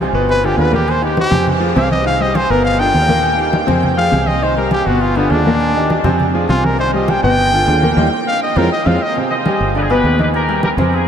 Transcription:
0.00 low timbale, low agogo
0.13 G1 B2 B3 B4, high conga
0.28 B4, high conga, low agogo
0.43 D3 D4 F4 G4, high conga, low agogo
0.57 D#2 D3 D4 F4 B4, high conga, low timbale
0.71 A#2 A#3 G4 A#4, high conga, low agogo
0.88 C5, high conga, low agogo
1.01 D#3 D#4 G4, high conga, low agogo
1.17 G4, high conga, low timbale
1.31 F2 C3 C4 C5, high conga, low conga, low agogo
1.47 high conga, low conga, low agogo
1.60 F3 F4 G#4, high conga
1.76 C2 C3 C4 C5 F5, high conga, low timbale, low agogo
1.91 D#5, high conga
2.04 D#3 D#4 D#5 F5, high conga, low agogo
2.20 G3 G4 C5 D#5, high conga
2.35 C5, high conga, low timbale, low agogo
2.50 G1 B2 B3 A#4 B4, high conga
2.64 F5, high conga, low agogo
2.79 D3 D4 F4 G5, high conga, low agogo
2.94 D#2 D3 D4 F4, high conga, low timbale
3.08 A#2 A#3 A#4, high conga, low agogo
3.23 high conga, low agogo
3.37 D#3 D#4 G4, high conga, low agogo
3.53 high conga, low timbale
3.67 F2 C3 C4 C5, high conga, low conga, low agogo
3.83 high conga, low conga, low agogo
3.97 F3 F4 G#4 F5, high conga
4.11 C2 C3 C4 C5, high conga, low timbale, low agogo
4.27 D#5, high conga
4.42 D#3 D#4 C5 D#5, high conga, low agogo
4.57 G3 G4 A#4 C5, high conga
4.71 G4, high conga, low timbale, low agogo
4.86 G1 B2 B3 F#4 B4, high conga
5.01 F4, high conga, low agogo
5.15 D3 B3 D4 F4, high conga, low agogo
5.30 D#2 D3 D4 F4, high conga, low timbale
5.45 A#2 A#3 A#4, high conga, low agogo
5.60 high conga, low agogo
5.75 D#3 D#4 G4, high conga, low agogo
5.90 high conga, low timbale
6.04 F2 C3 C4 C5, high conga, low conga, low agogo
6.19 high conga, low conga, low agogo
6.34 F3 F4 G#4, high conga
6.49 C2 C3 C4 F4 C5, high conga, low timbale, low agogo
6.64 A#4, high conga
6.79 D#3 D#4 C5 D#5, high conga, low agogo
6.93 G3 G4 C5 D#5, high conga
7.08 G5, high conga, low timbale, low agogo
7.23 G1 B2 B3 B4 G5, high conga
7.37 high conga, low agogo
7.52 D3 D4 F4, high conga, low agogo
7.66 D#2 D3 D4 F4, high conga, low timbale
7.82 A#2 A#3 A#4, high conga, low agogo
7.96 D#2 G3 A#3 D#4, high conga, high timbale
8.28 F5
8.43 D#5
8.56 F2 G#3 C4 F4 A#4, high conga, high timbale
8.72 D#5
8.86 F2 G#3 C4 F4 F5, high conga, high timbale
9.02 D#5
9.15 C3 C4 C5, high conga, low agogo
9.31 C5 D#5, high conga
9.45 G3 G4 G5, high conga, low timbale, low agogo
9.60 G1, high conga
9.75 D3 D4 G4 B4 D5, high conga, low agogo
9.82 G#4
9.89 B2 B3 G4 B4, high conga, low agogo
10.04 D#2, high conga, low timbale
10.19 D#3 D#4 G4 B4 D#5, high conga, low agogo
10.34 G4 A#4, low agogo
10.49 G3 G4 G5, high conga, low agogo
10.63 G4 A#4, high conga, low timbale
10.77 F2 C4 G4 A#4 C5 C6, high conga, low conga, low agogo
10.93 F4 G#4, high conga, low agogo

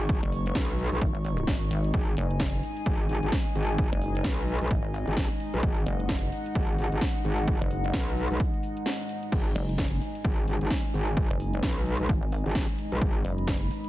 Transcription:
Already playing: G#1 G#3 D#4 D#5 C#6
0.09 kick, closed hi-hat
0.23 F#1, closed hi-hat
0.32 open hi-hat
0.46 closed hi-hat
0.55 B1, kick, snare, closed hi-hat
0.69 closed hi-hat
0.78 open hi-hat
0.92 B1, open hi-hat
1.01 G#1, kick, closed hi-hat
1.15 closed hi-hat
1.25 open hi-hat
1.38 closed hi-hat
1.47 G#1, kick, snare, closed hi-hat
1.61 closed hi-hat
1.71 G#1, open hi-hat
1.84 closed hi-hat
1.94 G#1 G#5, kick, closed hi-hat
2.07 closed hi-hat
2.17 F#1, open hi-hat
2.31 closed hi-hat
2.40 kick, snare, closed hi-hat
2.54 closed hi-hat
2.63 open hi-hat
2.77 closed hi-hat
2.86 G#1, kick, closed hi-hat
3.00 closed hi-hat
3.09 G#1, open hi-hat
3.23 G#1, closed hi-hat
3.32 kick, snare, closed hi-hat
3.46 closed hi-hat
3.55 G#1, open hi-hat
3.69 closed hi-hat
3.78 kick, closed hi-hat
3.92 F#1, closed hi-hat
4.01 open hi-hat
4.15 closed hi-hat
4.24 B1, kick, snare, closed hi-hat
4.38 closed hi-hat
4.48 open hi-hat
4.61 B1, open hi-hat
4.71 G#1, kick, closed hi-hat
4.84 closed hi-hat
4.94 open hi-hat
5.07 G#1, closed hi-hat
5.17 kick, snare, closed hi-hat
5.31 closed hi-hat
5.40 open hi-hat
5.54 B1, closed hi-hat
5.63 G#1 F#5, kick, closed hi-hat
5.77 closed hi-hat
5.86 F#1, open hi-hat
6.00 closed hi-hat
6.09 kick, snare, closed hi-hat
6.23 closed hi-hat
6.32 open hi-hat
6.46 closed hi-hat
6.55 G#1, kick, closed hi-hat
6.69 closed hi-hat
6.78 G#1, open hi-hat
6.92 G#1, closed hi-hat
7.01 kick, snare, closed hi-hat
7.15 closed hi-hat
7.25 G#1, open hi-hat
7.38 closed hi-hat
7.48 kick, closed hi-hat
7.61 F#1, closed hi-hat
7.71 open hi-hat
7.84 closed hi-hat
7.94 B1, kick, snare, closed hi-hat
8.07 closed hi-hat
8.17 open hi-hat
8.30 B1, open hi-hat
8.40 kick, closed hi-hat
8.54 closed hi-hat
8.63 open hi-hat
8.77 closed hi-hat
8.86 snare, closed hi-hat
9.00 closed hi-hat
9.09 open hi-hat
9.23 closed hi-hat
9.32 G#1 G#5, kick, closed hi-hat, crash
9.46 closed hi-hat
9.55 F#1, open hi-hat
9.69 closed hi-hat
9.78 kick, snare, closed hi-hat
9.92 closed hi-hat
10.02 open hi-hat
10.15 closed hi-hat
10.25 G#1, kick, closed hi-hat
10.38 closed hi-hat
10.48 G#1, open hi-hat
10.61 G#1, closed hi-hat
10.70 kick, snare, closed hi-hat
10.84 closed hi-hat
10.94 G#1, open hi-hat
11.07 closed hi-hat
11.17 kick, closed hi-hat
11.30 F#1, closed hi-hat
11.40 open hi-hat
11.54 closed hi-hat
11.63 B1, kick, snare, closed hi-hat
11.77 closed hi-hat
11.86 open hi-hat
12.00 B1, open hi-hat
12.09 G#1, kick, closed hi-hat
12.23 closed hi-hat
12.32 open hi-hat
12.46 G#1, closed hi-hat
12.55 kick, snare, closed hi-hat
12.69 closed hi-hat
12.78 open hi-hat
12.92 B1, closed hi-hat
13.01 G#1 B5, kick, closed hi-hat
13.15 closed hi-hat
13.24 F#1, open hi-hat
13.38 closed hi-hat
13.47 kick, snare, closed hi-hat
13.61 closed hi-hat
13.71 open hi-hat
13.84 closed hi-hat

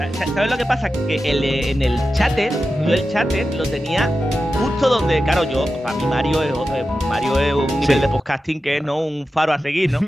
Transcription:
Already playing: F2 F3 A#3 D#4 G#4 C5
0.13 A#5, snare, ride
0.26 A#1 D#3 G#3 C#4 G4 A#4, hi-hat pedal
0.48 G5, snare
0.59 C2 F5, ride
0.85 C5
0.93 G#1 G#3 C4 D#4 F#4 A#4, ride
1.16 snare
1.27 A#1 G#3 C4 D#4 F#4 A#4, mid tom
1.39 mid tom
1.50 mid tom
1.62 C2, snare, hi-hat pedal
1.83 E3 G#5, kick, crash
1.95 C#2 C#3 E5, snare
2.17 D#3 F#5, kick, crash
2.28 D#2, hi-hat pedal
2.50 C#3 D#3 G#3 C#4 F#4 B4 E5, snare, ride
2.62 G#2 B2 D#5, ride
2.84 G#2 E3 A#3 D#4 G#4 C#5
2.96 E2, ride
3.18 C#3 F#3 B3 E4 A#4
3.30 D#2, hi-hat pedal, ride
3.52 ride
3.63 B1, hi-hat pedal, ride
3.86 E3 G#5, ride
3.97 G#1 C#3 D#3 G#3 C#4 F#4 B4 E5, ride
4.20 D#3 F#5
4.31 A#1 E3 G#5, hi-hat pedal, ride
4.53 C#3 F#3 G#3 B3 E4 A#4 B5, kick, crash
4.65 B1
4.99 C#2 E3 G#3 C#4 D#4 F#4 B4 G#5, ride
5.32 D#2 C#3 E5, snare, hi-hat pedal, ride
5.54 B2 D#3 G#3 C#4 F#4 C#5 D#5, kick, ride
5.66 E2, ride
5.88 G#3 B5, snare, ride
5.99 C#2 E3 G#3 C#4 D#4 F#4 B4 G#5, ride
6.23 E3 A#5
6.33 G#2, hi-hat pedal, ride
6.55 E3 G#5, muted upright bass stroke, ride
6.66 F#2 C#3 E5, ride
6.88 G#3 B5, kick
7.00 E2 E3 G#5, ride
7.12 snare
7.22 G#3 B5, muted upright bass stroke, snare, ride
7.34 D#2, ride
7.57 E3 F#3 A#3 D#4 G#4 C#5 A#5
7.68 C#2 E3 G#5, hi-hat pedal, ride
7.90 D#3 E3 G#3 C#4 F#4 G#4 G#5, snare, ride
8.03 G#1

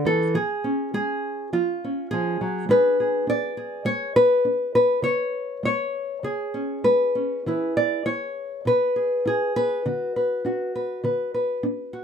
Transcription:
Already playing: C#4 F#4
0.05 E3 A4
0.34 F3 G#4
0.64 C#4
0.94 G#3 G#4
1.53 F3 F4
1.84 C#4
2.11 F3 G#4
2.41 F#3
2.69 G#3 D4 G#4 B4
3.00 G#4
3.27 D4 D5
3.57 G#4
3.85 G#3 C#5
4.16 B4
4.45 D4
4.75 B4
5.02 C#3 C#5
5.63 G#3 C#5
6.23 C#3 G#4
6.54 C#4
6.84 G#3 B4
7.15 C#4
7.46 E3 E4 G#4 B4
7.77 D5
8.06 E4 C#5
8.65 B2 B4
8.96 G#4
9.26 E4 G#4
9.56 B4
9.86 D3 F#4
10.16 B4
10.45 D4 F#4
10.76 B4
11.04 D3 B4
11.34 B4
11.63 D4
11.93 F#4

